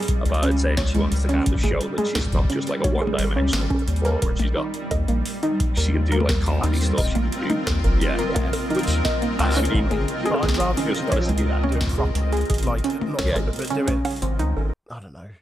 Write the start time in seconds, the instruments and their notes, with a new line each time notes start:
Already playing: ambient pad G3 C4 F4 A#4 D#5
0.03 open hi-hat
0.08 kick, closed hi-hat
0.25 analog synth bass C#2, closed hi-hat
0.34 closed hi-hat
0.43 synth pluck C#4, closed hi-hat
0.51 closed hi-hat
0.77 synth pluck C#5, kick, snare
0.94 synth pluck G#3, closed hi-hat
1.12 analog synth bass C#2, closed hi-hat
1.29 synth pluck C#4, closed hi-hat
1.46 analog synth bass G#1, kick, closed hi-hat
1.55 kick
1.63 analog synth bass G#1, synth pluck G#4, kick, closed hi-hat, high tom
1.72 kick
1.81 closed hi-hat
1.98 synth pluck G#4, closed hi-hat, high tom
2.15 analog synth bass C#2, kick, snare, closed hi-hat, high bongo
2.21 kick
2.27 kick
2.32 analog synth bass G#1, kick, closed hi-hat
2.38 kick
2.44 kick
2.50 synth pluck C#4, closed hi-hat
2.67 closed hi-hat
2.84 synth pluck C#5, kick, closed hi-hat, high tom
2.96 high tom
3.01 synth pluck G#4, high bongo
3.07 high tom
3.13 high bongo
3.19 analog synth bass G#1, closed hi-hat, open hi-hat
3.24 high bongo
3.36 analog synth bass C#2, synth pluck C#4
3.53 analog synth bass G#1, snare, open hi-hat, high bongo
3.59 high bongo
3.65 high bongo
3.70 synth pluck C#4, kick, closed hi-hat, high bongo
3.76 closed hi-hat, high bongo
3.82 high bongo
3.88 analog synth bass D#2, closed hi-hat
3.96 closed hi-hat
4.05 synth pluck A#4, closed hi-hat
4.22 analog synth bass D#1, synth pluck A#4, kick, closed hi-hat
4.32 ambient pad C4
4.39 analog synth bass A#1, closed hi-hat, high tom
4.57 synth pluck D#4
4.74 closed hi-hat
4.80 ambient pad F4
4.90 analog synth bass D#2, ambient pad A#4, synth pluck D#5, kick, closed hi-hat, high bongo
5.08 analog synth bass A#1, synth pluck A#3, closed hi-hat
5.26 open hi-hat
5.43 synth pluck D#4, closed hi-hat
5.60 kick, closed hi-hat
5.77 analog synth bass D#2, synth pluck A#4, closed hi-hat
6.12 synth pluck A#4, closed hi-hat
6.20 high tom
6.29 synth pluck A#4, kick, snare
6.36 ambient pad D#5
6.46 closed hi-hat
6.63 analog synth bass D#2, synth pluck D#4, closed hi-hat
6.81 closed hi-hat
6.98 analog synth bass D#1, synth pluck D#5, kick, closed hi-hat
7.15 analog synth bass A#1, synth pluck A#3, closed hi-hat, high tom
7.32 closed hi-hat
7.50 synth pluck D#4, closed hi-hat, high tom
7.67 analog synth bass D#2, kick, snare, closed hi-hat, high bongo
7.84 analog synth bass A#1, synth pluck A#4, closed hi-hat
8.01 closed hi-hat
8.19 synth pluck A#4, closed hi-hat
8.36 synth pluck A#4, kick, closed hi-hat, high tom
8.53 open hi-hat, high bongo
8.70 synth pluck D#4, closed hi-hat
8.75 closed hi-hat
8.79 closed hi-hat
8.83 closed hi-hat
8.88 analog synth bass D#2, closed hi-hat
9.05 synth pluck D#5, kick, snare, high bongo
9.22 synth pluck A#3, closed hi-hat
9.39 analog synth bass C#2, closed hi-hat
9.57 synth pluck C#4, closed hi-hat
9.65 closed hi-hat
9.74 analog synth bass G#1, kick
9.91 analog synth bass G#1, synth pluck G#4, closed hi-hat, high tom
10.08 closed hi-hat
10.26 synth pluck G#4, closed hi-hat
10.34 high bongo
10.43 analog synth bass C#2, synth pluck G#4, kick, snare
10.48 snare
10.54 snare
10.60 analog synth bass G#1, closed hi-hat
10.77 synth pluck C#4, open hi-hat
10.95 closed hi-hat
11.12 synth pluck C#5, kick, closed hi-hat
11.29 analog synth bass C#2, synth pluck G#3, closed hi-hat
11.38 closed hi-hat
11.63 synth pluck C#4, high tom
11.72 closed hi-hat
11.81 kick, snare
11.86 kick, closed hi-hat
11.92 kick
11.98 synth pluck G#4, kick
12.04 kick
12.09 kick
12.15 analog synth bass C#2, closed hi-hat
12.32 synth pluck G#4, closed hi-hat
12.37 closed hi-hat
12.41 closed hi-hat
12.45 closed hi-hat
12.50 analog synth bass G#1, synth pluck G#4, kick, closed hi-hat
12.54 closed hi-hat
12.58 closed hi-hat
12.63 closed hi-hat
12.67 analog synth bass G#1, closed hi-hat
12.78 closed hi-hat
12.84 synth pluck C#4, closed hi-hat
12.90 closed hi-hat
13.01 high tom
13.19 analog synth bass C#2, synth pluck C#5, kick, snare, closed hi-hat, high bongo
13.36 analog synth bass G#1, synth pluck G#3, closed hi-hat, high bongo
13.47 high bongo
13.53 closed hi-hat
13.56 closed hi-hat
13.59 closed hi-hat, high bongo
13.62 closed hi-hat
13.65 closed hi-hat
13.67 synth pluck C#4, closed hi-hat
13.70 closed hi-hat
13.88 synth pluck C#4, kick, closed hi-hat, high tom
14.05 synth pluck C#4, open hi-hat, high bongo
14.11 open hi-hat
14.16 open hi-hat
14.22 analog synth bass G#1, synth pluck C4, closed hi-hat
14.39 analog synth bass C#2, synth pluck D#4, closed hi-hat
14.57 analog synth bass G#1, high bongo
14.61 high bongo
14.65 high bongo
14.70 high bongo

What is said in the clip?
about it, saying she wants to kind of show that she's not just like a one dimensional performer and she's got she can do like comedy Facets, stuff. She can do yeah. yeah. Which that's I mean, fine. But I'd rather do, if they're to do that, do it properly. Like uh, not Yeah. properly, but do it. I don't know.